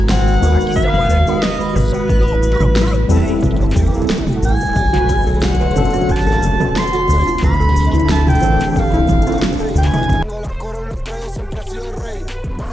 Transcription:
Already playing: analog synth bass G#1, analog synth pad D#3 G#3 F#4 A#5
0.09 soprano saxophone F#5, snare, mid tom, shaker
0.27 shaker
0.41 analog synth bass D#2, tine electric piano G#3 B3 D#4 F#4 A#4, shaker
0.61 shaker
0.76 soprano saxophone F5, kick, shaker
0.93 analog synth bass F#1, mid tom, shaker
1.09 analog synth bass D#2, shaker
1.26 tine electric piano G#3 B3 D#4 F#4 A#4, shaker
1.43 soprano saxophone D#5, snare, shaker
1.61 shaker
1.75 analog synth bass G#1, soprano saxophone B4, mid tom, shaker
1.94 shaker
2.09 analog synth bass A1, analog synth pad C3 G3 A3 E4, kick, shaker
2.28 shaker
2.43 shaker
2.60 analog synth bass A1, mid tom, shaker
2.76 snare, shaker
2.94 shaker
3.08 analog synth bass E2, tine electric piano G3 B3 C4 E4 A4, shaker
3.27 shaker
3.43 kick, mid tom, shaker
3.60 analog synth bass G1, shaker
3.76 analog synth bass E2, kick, shaker
3.94 tine electric piano G3 B3 C4 E4 A4, shaker
4.10 snare, shaker
4.27 mid tom, shaker
4.42 analog synth bass A1, soprano saxophone G#5, shaker
4.61 shaker
4.75 analog synth bass B1, analog synth pad D3 F#4 C#5, kick, shaker
4.93 synth arpeggio sound F#4, mid tom, shaker
5.09 kick, shaker
5.26 analog synth bass B1, synth arpeggio sound A4, shaker
5.43 soprano saxophone F#5, snare, shaker
5.60 synth arpeggio sound B4, shaker
5.75 analog synth bass F#1, tine electric piano F#3 B3 C#4 D4 A4, mid tom, shaker
5.93 synth arpeggio sound F#4, shaker
6.09 soprano saxophone A5, kick, shaker
6.26 analog synth bass A1, synth arpeggio sound A4, shaker
6.42 analog synth bass F#1, shaker
6.60 tine electric piano F#3 B3 C#4 D4 A4, synth arpeggio sound B4, mid tom, shaker
6.76 soprano saxophone C6, snare, shaker
6.93 synth arpeggio sound F#4, shaker
7.09 analog synth bass D2, analog synth pad C3 D3 A3 C4 D4, shaker
7.27 synth arpeggio sound F4, shaker
7.43 analog synth bass D2, soprano saxophone B5, kick, mid tom, shaker
7.60 synth arpeggio sound A4, shaker
7.76 shaker
7.93 analog synth bass D2, synth arpeggio sound E4, shaker
8.09 soprano saxophone A5, snare, shaker
8.27 synth arpeggio sound F4, soprano saxophone G5, mid tom, shaker
8.41 analog synth bass A1, tine electric piano E3 F3 C4 D4 A4, shaker
8.60 synth arpeggio sound A4, shaker
8.71 soprano saxophone G5
8.76 soprano saxophone F5, kick, shaker
8.93 analog synth bass C2, synth arpeggio sound E4, shaker
9.09 analog synth bass A1, kick, mid tom, shaker
9.26 tine electric piano F3 C4 D4 E4 A4, synth arpeggio sound F4, shaker
9.42 snare, shaker
9.60 synth arpeggio sound A4, shaker
9.75 analog synth bass D2, soprano saxophone G#5, shaker
9.93 synth arpeggio sound E4, mid tom, shaker
10.09 analog synth bass G#1, analog synth pad D#3 G#3 F#4 A#4, kick, shaker

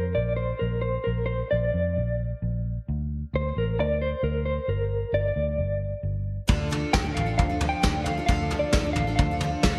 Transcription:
Already playing: fingered electric bass F2, clean electric guitar A#4
0.15 fingered electric bass A#1, clean electric guitar D5
0.36 clean electric guitar C5
0.59 fingered electric bass A#1, clean electric guitar A#4
0.81 clean electric guitar C5
1.04 fingered electric bass A#1, clean electric guitar A#4
1.26 clean electric guitar C5
1.51 fingered electric bass A#1, clean electric guitar D5
1.74 fingered electric bass F2
1.97 fingered electric bass A#1
2.42 fingered electric bass A#1
2.88 fingered electric bass D2
3.33 fingered electric bass D2, clean electric guitar C5
3.56 fingered electric bass A1, clean electric guitar A#4
3.79 fingered electric bass D2, clean electric guitar D5
4.02 clean electric guitar C5
4.23 fingered electric bass D2, clean electric guitar A#4
4.45 clean electric guitar C5
4.68 fingered electric bass G1, clean electric guitar A#4
5.12 fingered electric bass G1, clean electric guitar D5
5.36 fingered electric bass D2
5.58 fingered electric bass G1
6.03 fingered electric bass G1
6.47 fingered electric bass D2, twelve-string acoustic guitar D3 F3 D4 F4 A4, kick, floor tom
6.70 twelve-string acoustic guitar F3 D4 F4 A4, floor tom
6.93 fingered electric bass D2, twelve-string acoustic guitar D3 F3 D4 F4 A4, clean electric guitar G5, kick, snare, floor tom
7.04 twelve-string acoustic guitar D4 F4 A4
7.14 fingered electric bass A1, steel-string acoustic guitar F4, clean electric guitar F5, floor tom
7.26 twelve-string acoustic guitar D4 F4 A4
7.38 fingered electric bass D2, steel-string acoustic guitar F3, clean electric guitar F5, kick, floor tom
7.49 twelve-string acoustic guitar D4 F4 A4
7.61 twelve-string acoustic guitar F3 D4 F4 A4, floor tom
7.69 clean electric guitar G5
7.83 fingered electric bass D2, twelve-string acoustic guitar D3 F3 D4 F4 A4, kick, snare, floor tom
8.04 twelve-string acoustic guitar F3 D4 F4 A4, clean electric guitar F5, floor tom
8.18 twelve-string acoustic guitar D4 F4 A4
8.26 fingered electric bass D2, twelve-string acoustic guitar D3 F3 D4 F4 A4, clean electric guitar F5, kick, floor tom
8.50 twelve-string acoustic guitar F3 D4 F4 A4, floor tom
8.59 clean electric guitar D5
8.73 fingered electric bass D2, twelve-string acoustic guitar D3 F3 D4 F4 A4, kick, snare, floor tom
8.85 twelve-string acoustic guitar D4 F4 A4
8.93 fingered electric bass A1, steel-string acoustic guitar F4, clean electric guitar F5, floor tom
9.07 twelve-string acoustic guitar D4 F4 A4
9.16 fingered electric bass D2, steel-string acoustic guitar F3, clean electric guitar F5, kick, floor tom
9.31 twelve-string acoustic guitar D4 F4 A4
9.41 twelve-string acoustic guitar F3 D4 F4 A4, floor tom
9.63 fingered electric bass D2, twelve-string acoustic guitar D3 F3 D4 F4 A4, kick, snare, floor tom

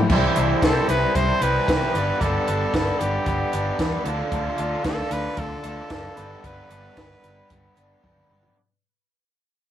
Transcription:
Already playing: fingered electric bass A2
0.09 fingered electric bass C2, overdriven electric guitar C3 E3 G3 C4 E4 C5, trumpet E4, kick, crash
0.35 fingered electric bass C2, overdriven electric guitar G3 C4 E4 C5, closed hi-hat
0.62 fingered electric bass C2, overdriven electric guitar G3 C4 E4 C5, trumpet A4, kick, snare, closed hi-hat
0.88 fingered electric bass C2, overdriven electric guitar G3 C4 E4 C5, trumpet B4, closed hi-hat
1.14 fingered electric bass C2, overdriven electric guitar C3 E3 G3 C4 E4 C5, trumpet C5, kick, closed hi-hat
1.40 fingered electric bass C2, overdriven electric guitar G3 C4 E4 C5, trumpet B4, closed hi-hat
1.67 fingered electric bass C2, overdriven electric guitar C3 E3 G3 C4 E4 C5, kick, snare, closed hi-hat
1.94 fingered electric bass G1, overdriven electric guitar G3 B3 D4 B4, closed hi-hat
2.20 fingered electric bass G1, overdriven electric guitar G3 B3 D4 B4, trumpet A4, kick, closed hi-hat
2.46 fingered electric bass G1, overdriven electric guitar B3 D4 B4, closed hi-hat
2.73 fingered electric bass G1, overdriven electric guitar G3 B3 D4 B4, kick, snare, closed hi-hat
2.99 fingered electric bass G1, overdriven electric guitar B3 D4 B4, trumpet G4, closed hi-hat
3.26 fingered electric bass G1, overdriven electric guitar G3 B3 D4 B4, kick, closed hi-hat
3.52 fingered electric bass G1, overdriven electric guitar B3 D4 B4, closed hi-hat
3.79 fingered electric bass E2, overdriven electric guitar G3 B3 D4 B4, kick, snare, closed hi-hat
4.05 fingered electric bass D2, overdriven electric guitar D3 D4 F4 A4, closed hi-hat
4.31 fingered electric bass D2, overdriven electric guitar D3 D4 F4 A4, trumpet F4, kick, closed hi-hat
4.58 fingered electric bass D2, overdriven electric guitar D4 F4 A4, closed hi-hat
4.83 fingered electric bass D2, overdriven electric guitar D3 D4 F4 A4, trumpet A4, kick, snare, closed hi-hat
5.10 fingered electric bass D2, overdriven electric guitar D4 F4 A4, trumpet B4, closed hi-hat
5.37 fingered electric bass D2, overdriven electric guitar D3 D4 F4 A4, trumpet A4, kick, closed hi-hat
5.63 fingered electric bass D2, overdriven electric guitar D4 F4 A4, closed hi-hat
5.89 fingered electric bass F#1, overdriven electric guitar D3 D4 F4 A4, kick, snare, closed hi-hat
6.16 fingered electric bass G1, overdriven electric guitar G3 B3 D4 B4, closed hi-hat
6.43 fingered electric bass G1, overdriven electric guitar G3 B3 D4 B4, trumpet B4, kick, closed hi-hat
6.69 fingered electric bass G1, overdriven electric guitar B3 D4 B4, closed hi-hat
6.96 fingered electric bass G1, overdriven electric guitar G3 B3 D4 B4, kick, snare, closed hi-hat
7.24 fingered electric bass G1, overdriven electric guitar B3 D4 B4, closed hi-hat
7.49 fingered electric bass G1, overdriven electric guitar G3 B3 D4 B4, kick, closed hi-hat
7.77 fingered electric bass G1, overdriven electric guitar B3 D4 B4, closed hi-hat
8.03 fingered electric bass G1, overdriven electric guitar G3 B3 D4 B4, kick, high tom
8.17 mid tom
8.30 fingered electric bass G1, overdriven electric guitar B3 D4 B4, mid tom
8.43 floor tom

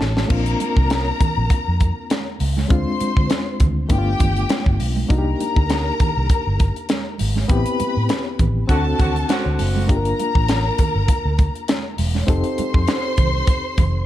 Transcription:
Already playing: reed electric piano A3 C4 D#4 F#4, string section A4 A5
0.01 fingered electric bass A1, snare
0.17 snare, high conga
0.29 fingered electric bass A#1, reed electric piano A#3 C4 D4 F4, string section A#4 A#5, kick, crash, muted conga
0.46 closed hi-hat
0.60 closed hi-hat, muted conga
0.77 fingered electric bass C2, kick
0.90 snare, closed hi-hat, high conga
1.20 muted fingered electric bass stroke, kick, closed hi-hat, low conga
1.37 fingered electric bass A#1
1.50 kick, closed hi-hat, muted conga
1.68 fingered electric bass F2
1.80 kick, closed hi-hat, muted conga
2.10 snare, closed hi-hat, high conga
2.40 fingered electric bass C#2, open hi-hat, high conga
2.57 snare, high conga
2.68 fingered electric bass D2, reed electric piano G#3 C4 D4 F4, string section C5 C6, kick, closed hi-hat
3.00 muted fingered electric bass stroke, closed hi-hat, muted conga
3.17 fingered electric bass D3, kick
3.30 snare, closed hi-hat, high conga
3.60 fingered electric bass D2, kick, closed hi-hat, low conga
3.89 fingered electric bass G1, reed electric piano A3 B3 D4 E4, string section G4 G5, kick, closed hi-hat, muted conga
3.98 reed electric piano F4
4.19 fingered electric bass G1, kick, closed hi-hat, muted conga, low conga
4.37 closed hi-hat
4.49 snare, closed hi-hat, high conga
4.66 fingered electric bass G1, kick
4.79 fingered electric bass B1, open hi-hat, high conga
4.96 high conga
5.09 fingered electric bass C2, reed electric piano A#3 D4 D#4 F#4, string section A#4 A#5, kick, closed hi-hat
5.18 reed electric piano G4
5.40 closed hi-hat, muted conga
5.56 fingered electric bass D2, kick
5.70 snare, closed hi-hat, high conga
6.00 muted fingered electric bass stroke, kick, closed hi-hat, low conga
6.17 fingered electric bass C2
6.29 kick, closed hi-hat
6.47 fingered electric bass G1
6.59 kick, closed hi-hat, muted conga
6.76 closed hi-hat
6.89 snare, closed hi-hat, high conga
7.18 fingered electric bass G#1, open hi-hat, high conga
7.36 snare, high conga
7.48 fingered electric bass A1, reed electric piano B3 C4 E4 G4, string section B4 B5, kick, closed hi-hat, muted conga
7.66 closed hi-hat
7.80 muted fingered electric bass stroke, closed hi-hat, muted conga
7.97 fingered electric bass A2
8.09 snare, closed hi-hat, high conga
8.39 fingered electric bass A1, kick, closed hi-hat, low conga
8.68 fingered electric bass D2, horn section D3 C4 F#4, reed electric piano C4 D4 F#4 A4, string section A4 A5, kick, closed hi-hat, muted conga
8.99 fingered electric bass D2, horn section D3 C4 F#4, kick, closed hi-hat, muted conga, low conga
9.16 closed hi-hat
9.29 horn section D3 C4 F#4, snare, closed hi-hat, high conga
9.46 fingered electric bass D2
9.59 fingered electric bass F#1, open hi-hat, high conga
9.76 high conga
9.87 fingered electric bass G1, reed electric piano A#3 D4 F4 G4, string section A#4 A#5, kick, closed hi-hat, muted conga
9.97 reed electric piano A#4
10.05 closed hi-hat
10.19 closed hi-hat, muted conga
10.35 fingered electric bass A1, kick
10.48 snare, closed hi-hat, high conga
10.78 muted fingered electric bass stroke, kick, closed hi-hat, low conga
10.95 fingered electric bass G1
11.08 kick, closed hi-hat, muted conga
11.25 fingered electric bass D2
11.38 kick, closed hi-hat, muted conga
11.55 closed hi-hat
11.68 snare, closed hi-hat, high conga
11.98 fingered electric bass E1, open hi-hat, high conga
12.14 snare, high conga
12.27 fingered electric bass F1, reed electric piano C4 D#4 G4 A4, string section C5 C6, kick, closed hi-hat
12.44 closed hi-hat
12.58 muted fingered electric bass stroke, closed hi-hat, muted conga
12.74 fingered electric bass F2, kick
12.88 snare, closed hi-hat, high conga
13.18 fingered electric bass C2, kick, closed hi-hat, low conga
13.47 kick, closed hi-hat, muted conga
13.78 fingered electric bass F1, kick, closed hi-hat, muted conga, low conga

